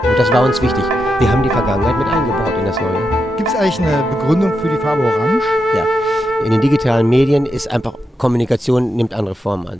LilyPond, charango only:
\new Staff \with { instrumentName = "Charango" } { \time 6/8 \key a \minor \tempo 4. = 55 <e' gis' b' e'' gis''>8 <e' b' e'' gis''>16 <e' b' gis''>16 <e' b' e'' gis''>8 <e' b' e'' gis''>16 <e' b' gis''>16 <e' gis' b' e'' gis''>8 <e' b' e'' gis''>16 <e' b' gis''>16 | <e' c'' e'' a''>8 <e' c'' e'' a''>16 <e' c'' a''>16 <e' a' c'' e'' a''>8 <e' c'' e'' a''>16 <e' c'' a''>16 <e' c'' e'' a''>8 <e' c'' e'' a''>16 <e' c'' a''>16 | <e' a' c'' e'' a''>2.~ | <e' a' c'' e'' a''>2. | }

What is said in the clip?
Und das war uns wichtig. Wir haben die Vergangenheit mit eingebaut in das Neue. Gibt es eigentlich eine Begründung für die Farbe Orange? Ja. In den digitalen Medien ist einfach Kommunikation nimmt andere Formen an.